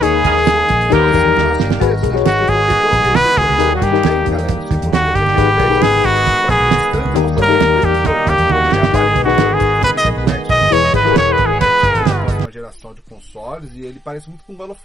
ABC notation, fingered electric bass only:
X:1
M:4/4
L:1/16
Q:1/4=135
K:D#phr
V:1 name="Fingered electric bass" clef=bass
D,,2 D,,4 A,,,2 D,,2 E,, E,, D,,2 =G,,,2 | [K:G#m] G,,,2 B,,,2 G,,,2 G,,,3 z A,,, B,,,2 z C,, C,, | D,,2 =G,,2 D,,2 E,,3 z D,, E,, D,,2 =G,,,2 | G,,,2 B,,,2 G,,,2 G,,,3 z A,,, B,,,2 z C,, C,, |
D,,2 =G,,2 D,,2 E,,3 z D,, E,, D,,2 =G,,,2 | G,,,2 B,,,2 G,,,2 G,,,3 z A,,, B,,,2 z B,,, =G,,, | E,,,2 G,,,2 E,,,2 G,,,3 z =G,,, ^G,,, =G,,,2 G,,,2 |]